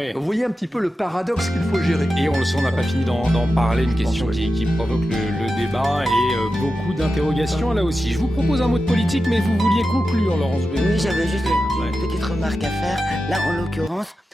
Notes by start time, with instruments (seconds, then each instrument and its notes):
Already playing: mandolin F#5
1.36 picked electric bass F2, steel-string acoustic guitar F3 A3 C4 G4, mandolin F5
1.59 picked electric bass F2, steel-string acoustic guitar A3 C4 G4
1.74 mandolin F5
1.82 picked electric bass F2, steel-string acoustic guitar F3 A3 C4 G4
2.10 mandolin G5
2.30 picked electric bass F2, mandolin A5
2.53 steel-string acoustic guitar A3 C4 G4
2.58 mandolin A5
2.77 steel-string acoustic guitar F3 A3 C4 G4
2.83 mandolin G5
3.00 steel-string acoustic guitar A3 C4 G4
3.23 picked electric bass C2, steel-string acoustic guitar C3 E3 A3 E4 G4
3.29 mandolin E5
3.47 picked electric bass C2, steel-string acoustic guitar A3 E4 G4
3.71 picked electric bass C2, steel-string acoustic guitar E3 A3 E4 G4
4.17 picked electric bass C2
4.41 steel-string acoustic guitar A3 E4 G4
4.65 steel-string acoustic guitar E3 A3 E4 G4
4.89 steel-string acoustic guitar A3 E4 G4
5.11 picked electric bass G1, steel-string acoustic guitar G2 D3 G3 B3 D4 G4, mandolin G5
5.34 picked electric bass G1, steel-string acoustic guitar G3 B3 D4 G4
5.48 mandolin G5
5.57 picked electric bass G1, steel-string acoustic guitar G3 B3 D4 G4
5.84 mandolin A5
6.05 picked electric bass G1, mandolin B5
6.28 steel-string acoustic guitar G3 B3 D4 G4, mandolin B5
6.52 steel-string acoustic guitar G3 B3 D4 G4, mandolin A5
6.75 steel-string acoustic guitar G3 B3 D4 G4
6.98 picked electric bass C2, steel-string acoustic guitar C3 E3 G3 E4 A4, mandolin G5
7.22 picked electric bass C2, steel-string acoustic guitar G3 E4 A4
7.45 picked electric bass C2, steel-string acoustic guitar E3 G3 E4 A4
7.93 picked electric bass C2
8.16 steel-string acoustic guitar G3 E4 A4
8.39 steel-string acoustic guitar E3 G3 E4 A4
8.63 steel-string acoustic guitar G3 E4 A4
8.87 picked electric bass F2, steel-string acoustic guitar F3 G3 C4 F4 A4, mandolin A5
9.11 picked electric bass F2, steel-string acoustic guitar C4 F4 A4
9.24 mandolin A5
9.34 picked electric bass F2, steel-string acoustic guitar G3 C4 F4
9.39 steel-string acoustic guitar A4
9.60 mandolin B5
9.81 picked electric bass F2, mandolin C6
10.05 steel-string acoustic guitar C4 F4 A4, mandolin C6
10.28 steel-string acoustic guitar G3 C4 F4 A4
10.52 steel-string acoustic guitar C4 F4 A4
10.75 picked electric bass C2, steel-string acoustic guitar C3 E3 G3 A3 E4 A4, mandolin A5
10.99 picked electric bass C2, steel-string acoustic guitar G3 A3 E4 A4
11.10 mandolin A5
11.22 picked electric bass C2, steel-string acoustic guitar G3 A3 E4 A4
11.46 mandolin B5
11.69 picked electric bass C2, mandolin C6
11.92 steel-string acoustic guitar G3 A3 E4 A4, mandolin C6
12.16 steel-string acoustic guitar G3 A3 E4 A4
12.40 steel-string acoustic guitar G3 A3 E4 A4
12.62 picked electric bass G1, steel-string acoustic guitar G3 B3 D4 B4, mandolin G5
12.87 picked electric bass G1, steel-string acoustic guitar B3 D4 B4
12.98 mandolin G5
13.10 picked electric bass G1, steel-string acoustic guitar G3 B3 D4 B4
13.35 mandolin A5
13.58 picked electric bass G1
13.80 steel-string acoustic guitar B3 D4 B4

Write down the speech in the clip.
Vous voyez un petit peu le paradoxe qu'il faut gérer. Et on le sent, on n'a pas fini d'en parler, une question qui, provoque le, débat et euh, beaucoup d'interrogations là aussi. Je vous propose un mot de politique, mais vous vouliez conclure, Laurence Benoît. Oui, j'avais juste une, petite remarque à faire. Là, en l'occurrence,